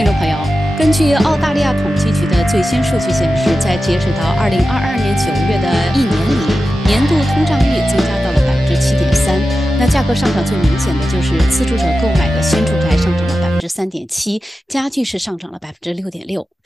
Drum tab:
CC |------------|------------|------------|x-----------|
HH |x-x-x-x-x-x-|x-x-x-x-x-x-|x-x-x-------|--x-x-x-x-x-|
SD |------o-----|------o-----|------o-ooo-|------o-----|
BD |o-----------|o-----------|o-----------|o---o---o---|

CC |------------|------------|
HH |x-x-x-x-x-x-|x-x-x-x-x-x-|
SD |------o-----|------o-----|
BD |o---o---o---|o---o---o---|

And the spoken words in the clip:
听众朋友，根据澳大利亚统计局的最新数据显示，在截止到二零二二年九月的一年里，年度通胀率增加到了百分之七点三。那价格上涨最明显的就是自住者购买的新住宅上涨了百分之三点七，家具是上涨了百分之六点六。